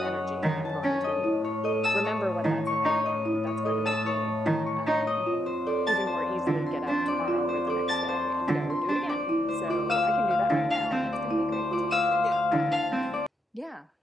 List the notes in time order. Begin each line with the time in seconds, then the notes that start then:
Already playing: F#2 A4 D#5 F#5 A5
0.05 C#5
0.43 D#3
0.65 A5
0.84 C#4 C#5
1.04 D#5
1.23 A2 E4
1.44 C#5
1.64 A4 D#5
1.84 A5 E6
2.05 C#5
2.45 D#3 E4
2.67 C#6
2.85 D#4 C#5
3.06 D#5
3.25 E4
3.47 C#5
3.65 A4 D#5
3.85 A5 E6
4.06 C#5
4.46 D#3 E4
4.66 C#6
4.86 D#4 C#5
5.07 D#5
5.26 F2 F4
5.46 C5
5.67 A4 D5
5.87 A5 A6
6.07 C5
6.47 D3 F4
6.66 C6
6.87 D4 C5
7.08 D5
7.28 F4
7.49 C5
7.68 A4 D5
7.88 A5 A6
8.09 C5
8.48 D3 F4
8.70 C6
8.89 D4 C5
9.09 D5
9.29 D2 E4
9.48 C5
9.70 F4 D5
9.90 F5 E6
10.10 C5
10.30 F5
10.50 D3 E4
10.70 F5 A5
10.91 C4 C5
11.13 D5
11.31 E4
11.52 C5
11.71 F4 D5
11.91 F5 E6
12.11 C5
12.32 F5
12.52 D3 E4
12.71 F5 A5
12.92 C4 C5
13.14 D5